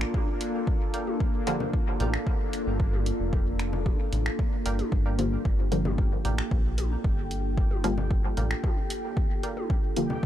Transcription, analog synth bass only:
2.00 A1
2.67 G1
3.20 F1
4.12 A1
4.66 G1
4.92 G1
5.45 G1
6.25 A1
6.51 A#1
7.04 G1
8.37 A1

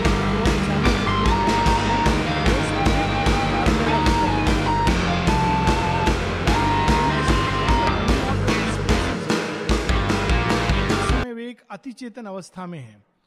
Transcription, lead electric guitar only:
Already playing: A#4
0.84 D6
1.07 C6
1.25 A#5
1.88 A#5
2.08 G5
2.26 F5
2.45 G5
3.87 A#5
4.29 G#5
4.46 G5
4.66 A#5
4.88 G5
5.08 F5
5.28 A5
6.47 G5 A#5
6.67 G5 A#5
6.89 G5 A#5
7.10 G5 C6
7.28 G5 C6
7.48 G5 C6
7.67 A#5 D6
7.90 D6

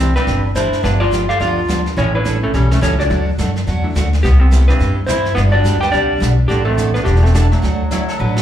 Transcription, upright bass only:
Already playing: C2
0.27 G1
0.84 G1
1.40 D2
1.97 A1
2.54 B1
2.82 C#2
3.10 D2
3.39 F#2
3.67 E2
3.96 D2
4.24 C2
4.80 G2
5.37 G1
5.65 D2
5.93 C2
6.22 B1
6.50 A1
7.06 E1
7.63 D2
8.19 A1

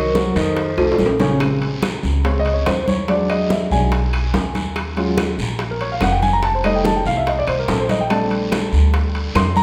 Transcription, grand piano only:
0.15 F#3 F#4 A#4
0.36 D#3 D#4 D#5
0.78 A3 A4 C5
1.20 C#3 C#4 C#5
1.40 C#3 G#3 C4
2.25 C#3 G#3 C4 C#5
2.39 D#5
2.54 C#5
2.67 C5
2.83 C5
2.88 C#5
3.09 F#3 G#3 D4 D5
3.30 D#5
3.51 E5
3.71 F#3 G#3 D4 G#5
4.97 F#3 G#3 C#4 F4
5.71 A#4
5.81 C#5
5.92 F5
6.02 F#5
6.12 G5
6.23 G#5
6.33 A#5
6.44 A5
6.55 C5
6.64 G3 A3 D#4 D#5
6.76 G5
6.86 A5
6.96 G5
7.06 F5
7.17 E5
7.28 D#5
7.39 D5
7.49 C5
7.59 A#4
7.70 A4
7.80 C5
7.90 D#5
8.01 G5
8.10 G3 A3 C4 D4 A5
9.36 C6
9.57 A#5

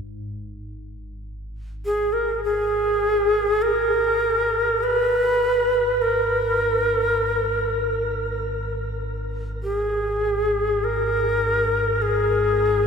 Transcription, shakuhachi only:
1.85 G#4
2.13 A#4
2.44 G#4
3.62 A#4
4.83 B4
6.02 A#4
9.63 G#4
10.84 A#4
12.02 G#4

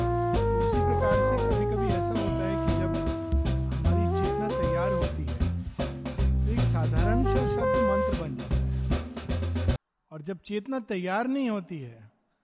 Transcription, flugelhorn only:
Already playing: F4
0.36 A#4
0.73 G#4
1.00 C5
1.37 A#4
1.52 G#4
1.76 G4
1.88 F4
2.14 E4
3.87 F4
4.11 G4
4.26 G#4
4.50 C5
7.01 F4
7.24 G4
7.38 G#4
7.61 C5

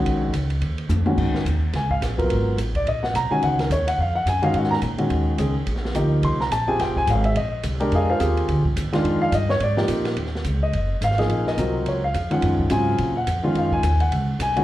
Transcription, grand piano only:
Already playing: D#3 G#3 C#4 F#4
1.06 D#3 G#3 C#4 F#4
1.76 G#5
1.91 F5
2.18 F#3 B3 F4 A#4
2.76 D5
2.88 D#5
3.03 F#5
3.16 A#5
3.31 D#3 G#3 C#4 F#4 G#5
3.44 F#5
3.60 A#4
3.72 C#5
3.88 F#5
4.01 F5
4.15 F#5
4.29 G#5
4.42 D#3 G#3 C#4 F#4 F5
4.56 F#5
4.71 A#5
4.98 D#3 G#3 C#4 F#4
5.38 D#3 G#3 C#4 G#4
5.95 F3 A#3 D#4 G4
6.25 C6
6.41 A#5
6.52 A5
6.68 C4 F4 G4 G#4 G#5
6.80 G5
6.97 G#5
7.10 F5
7.25 E5
7.37 D#5
7.80 G#3 D4 G4 A#4
7.95 G#4 D#5 F5 G#5
8.10 F4 A#4 C5 F5
8.20 C4 F4 G4 G#4
8.93 D#3 G#3 D4 F4
9.22 F5
9.30 D5
9.35 D#5
9.50 C#5
9.63 D5
9.77 F3 A#3 D#4 G4
10.63 D#5
11.04 F5
11.18 F3 A#3 D#4 G#4
11.48 D#5
11.58 F#3 C4 F4 A#4
11.88 C#5
12.04 F5
12.31 D#3 F3 G#3 C#4 F#5
12.71 C#3 F#3 C4 F4 G#5
13.17 F#5
13.43 D#3 G#3 C#4 F4
13.58 F5
13.73 G#5
14.01 F#5
14.42 G#5
14.56 D#3 G#3 C#4 F#4

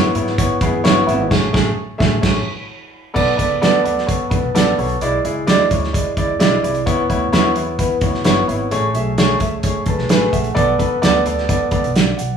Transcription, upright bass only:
Already playing: G#2
0.15 G#2
0.61 F#2
0.74 E2
0.85 G1
1.08 G#1
1.31 A1
1.54 A1
2.00 A1
2.23 A1
3.16 B1
3.39 C#2
3.62 D2
3.85 D2
4.31 C#2
4.43 B1
4.55 A1
4.78 B1
5.01 B1
5.25 C#2
5.47 D2
5.71 D2
6.17 C#2
6.29 D2
6.41 B1
6.63 C2
6.87 C#2
7.10 D2
7.33 E2
7.56 E2
8.01 D2
8.14 C#2
8.26 G1
8.49 G#1
8.72 A1
8.95 B1
9.40 C#2
9.86 C#2
9.99 B1
10.10 A1
10.33 A#1
10.56 B1
10.79 C#2
11.03 D2
11.26 D2
11.72 C#2
11.85 B1
12.19 B1

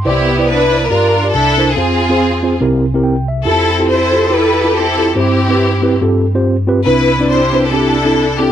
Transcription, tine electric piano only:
Already playing: C6
0.05 C2 C3 E4 B4 C5 D5
0.38 E4 B4 C5 D5
0.71 E4 B4 C5 D5
0.90 G2 F4 G4 A#4 D5
1.24 F4 G4 A#4 D5
1.34 C2 C3
1.58 D4 E4 A#4 C5
1.77 F2 C4 F4 G#4 C5
2.09 C4 F4 G#4 C5
2.43 C4 F4 G#4 C5
2.61 C2 C3 C4 E4 G4 A#4
2.94 C4 E4 G4 A#4
3.03 G5
3.28 E5
3.45 F2 E4 F4 G4 A4
3.79 E4 F4 G4 A4
4.12 E4 F4 G4 C5
4.30 E4 F4 G4 A4
4.64 E4 F4 G4 A4
4.98 E4 F4 G4 A4
5.15 G2 C4 E4 G4 C5
5.49 C4 E4 G4 B4
5.82 C4 E4 G4 B4
6.01 G2 C4 F4 G4 A4
6.35 C4 F4 G4 C5
6.67 C4 F4 G4 B4
6.86 C2 C3 C4 D4 E4 B4
7.19 C4 D4 E4 D5
7.53 C4 D4 E4 B4
7.71 C4 D4 E4 G4
8.05 C4 D4 E4 A4
8.39 C4 D4 E4 A4

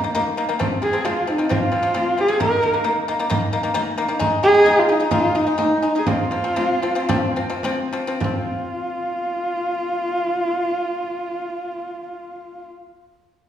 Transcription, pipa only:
0.04 D#3 A#3
0.15 D#3 A#3
0.37 D#3 A#3
0.49 D#3 A#3
0.59 F3 C4
0.82 F3 C4
0.93 F3 C4
1.05 F3 C4
1.27 F3 C4
1.38 F3 C4
1.49 F3 C4
1.72 F3 C4
1.83 F3 C4
1.94 F3 C4
2.17 F3 C4
2.28 F3 C4
2.40 D#3 A#3
2.63 D#3 A#3
2.73 D#3 A#3
2.84 D#3 A#3
3.08 D#3 A#3
3.19 D#3 A#3
3.30 D#3 A#3
3.53 D#3 A#3
3.63 D#3 A#3
3.74 D#3 A#3
3.98 D#3 A#3
4.08 D#3 A#3
4.19 G#3 D#4
4.43 G#3 D#4
4.54 G#3 D#4
4.66 G#3 D#4
4.89 G#3 D#4
5.00 G#3 D#4
5.11 G#3 D#4
5.35 G#3 D#4
5.47 G#3 D#4
5.58 G#3 D#4
5.82 G#3 D#4
5.95 G#3 D#4
6.07 F3 C4
6.31 F3 C4
6.44 F3 C4
6.56 F3 C4
6.82 F3 C4
6.95 F3 C4
7.09 F3 C4
7.36 F3 C4
7.50 F3 C4
7.64 F3 C4
7.93 F3 C4
8.07 F3 C4
8.20 F3 C4

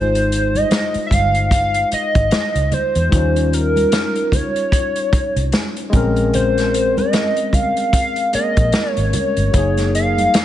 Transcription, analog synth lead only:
Already playing: C5
0.56 D#5
1.07 E5
1.14 F5
1.53 F5
1.94 D#5
2.73 C5
3.47 C5
3.54 A#4
4.34 C#5
6.35 C5
6.98 D#5
7.54 F5
7.95 F5
8.35 D#5
8.90 C#5
9.15 C#5
9.95 F5

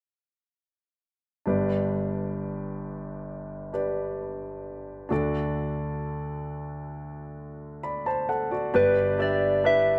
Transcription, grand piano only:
1.46 G1 G2 D4 G4 B4 D5
3.73 D4 G4 B4 D5
5.09 D2 D3 D4 F#4 A4 D5
7.83 D5 B5
8.06 C5 A5
8.29 A4 F#5
8.51 F#4 D5
8.74 G1 G2 D4 G4 B4 D5
9.19 D4 G4 B4 E5
9.64 D4 G4 B4 E5

